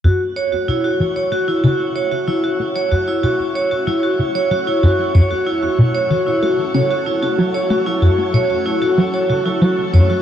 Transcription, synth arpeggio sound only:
X:1
M:4/4
L:1/8
Q:1/4=94
K:F#m
V:1 name="Synth arpeggio sound" clef=bass
F,, z B,, E, A, C, z F, | A, F,, B,, z F, C, F, F,, | F,, z B,, E, A, C, z F, | A, F,, B,, z F, C, F, F,, |]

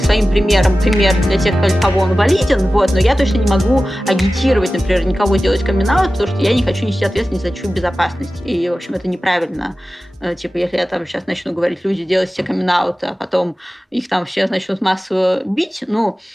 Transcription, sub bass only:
X:1
M:4/4
L:1/16
Q:"Swing 16ths" 1/4=101
K:Fmix
V:1 name="Sub bass" clef=bass
F,,,2 z A,,,6 z F,,4- F,, z | _A,,,2 z C,,6 z3 E,,2 C,, z | G,,,2 z C,,6 z G,,4- G,, z | C,,2 z =E,,6 z6 z |
F,,,2 z A,,,6 z F,,4- F,, z | _A,,,2 z C,,6 z3 C,, E,,, z A,,, |]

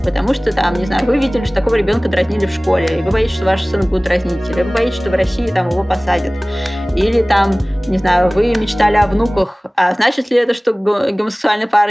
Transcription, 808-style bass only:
X:1
M:4/4
L:1/16
Q:1/4=127
K:G#dor
V:1 name="808-style bass" clef=bass
G,,,12 G,,,4 | D,,8- D,,2 D,,6 | B,,,8- B,,, C,,3 B,,,2 B,,2 | C,,8- C,,2 C,,6 |
G,,,12 G,,,4 |]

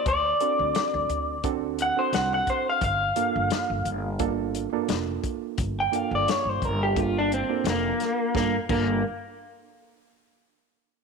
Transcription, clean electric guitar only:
X:1
M:4/4
L:1/16
Q:"Swing 16ths" 1/4=87
K:Gm
V:1 name="Clean electric guitar"
d8 z2 ^f c f f c =f | f12 z4 | z g f d ^c =c B G F D C2 B,4 | B,2 B,2 z12 |]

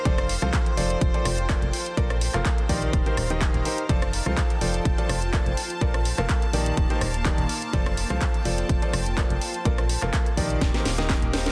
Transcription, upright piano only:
X:1
M:4/4
L:1/16
Q:"Swing 16ths" 1/4=125
K:Fmix
V:1 name="Upright piano"
[F,FAcd] z2 [F,FAcf]2 z [F,FAcd]3 [F,FAcd] z2 [B,FAcd] z3 | [B,FABd] z2 [B,FABf]2 z [E,EGBd]3 [E,EGBc] z [E,EGBe]3 [EGBc] z | [F,FAcd] z2 [F,FAcf]2 z [F,FAcd]3 [F,FAcd] z2 [B,FAcd] z3 | [B,FABd] z2 [B,FABf]2 z [E,EGBd]3 [E,EGBc] z2 [E,EGBd] z3 |
[F,FAcd] z2 [F,FAcf]2 z [F,FAcd]3 [F,FAcd] z2 [B,FAcd] z3 | [B,FABd] z2 [B,FABf]2 z [E,EGBd]3 [E,EGBc] z [E,EGBe]3 [EGBc] z |]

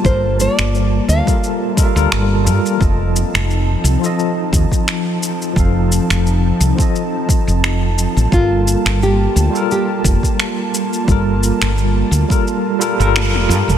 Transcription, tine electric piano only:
X:1
M:4/4
L:1/16
Q:"Swing 16ths" 1/4=87
K:Gm
V:1 name="Tine electric piano"
[G,FAB]6- [G,FAB] [G,FAB]3 [G,FAB] [G,FAB] z2 [G,FAB]2 | [F,FAe]6- [F,FAe] [F,FAe]8- [F,FAe] | [F,FAf]6- [F,FAf] [F,FAe]8- [F,FAe] | [G,FAB]6- [G,FAB] [G,FAB]8- [G,FAB] |
[G,FAB]6- [G,FAB] [G,FAB]3 [G,FAB] [G,FAB] z2 [G,FAB]2 |]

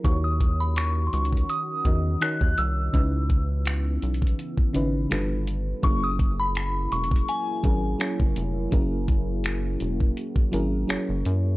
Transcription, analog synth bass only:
X:1
M:4/4
L:1/16
Q:"Swing 16ths" 1/4=83
K:F#mix
V:1 name="Analog synth bass" clef=bass
D,,6 C,,2 z2 E,,2 z D,, ^B,,,2 | C,,6 B,,,2 z2 G,,,2 =G,,,4 | F,,,6 E,,,2 z2 G,,,2 z F,,, ^E,,,2 | F,,,6 E,,,2 z2 G,,,2 F,,, F,,, F,,2 |]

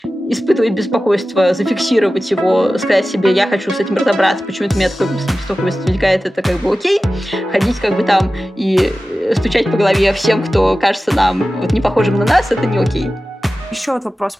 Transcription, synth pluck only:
X:1
M:4/4
L:1/16
Q:1/4=103
K:C#m
V:1 name="Synth pluck"
[Ee] z2 [Cc] z2 [B,B]2 z [Cc] z [Ee] [Ee]3 z | [Ee] z2 [Cc] z2 [B,B]2 z [Cc] z [Ee] [Ee]3 z | z16 | z16 |
z16 | z16 |]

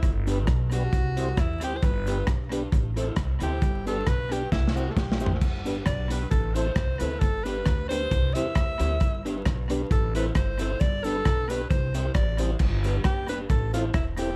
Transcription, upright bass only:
X:1
M:4/4
L:1/8
Q:"Swing" 1/4=134
K:G
V:1 name="Upright bass" clef=bass
G,,,2 B,,,2 C,,2 E,, D,, | G,,,2 B,,,2 A,,,2 C,, D,, | G,,,2 B,,,2 C,,2 B,,, A,,, | G,,,2 B,,,2 A,,,2 C,, D,, |
G,,,2 D,,2 C,, E,, D,, D,, | G,,,2 B,,,2 A,,,2 G,,,2 | G,,,2 B,,,2 C,,2 A,,,2 | G,,,2 F,,,2 A,,,2 E,,,2 |]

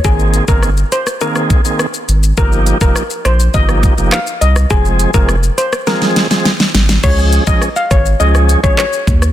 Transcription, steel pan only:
X:1
M:4/4
L:1/16
Q:1/4=103
K:Dblyd
V:1 name="Steel pan"
A2 z B z2 c z B3 z4 z | B2 z B z2 c z e3 z f z e z | A2 z B z2 c z B3 z4 z | d2 z e z f d z e z2 d d3 z |]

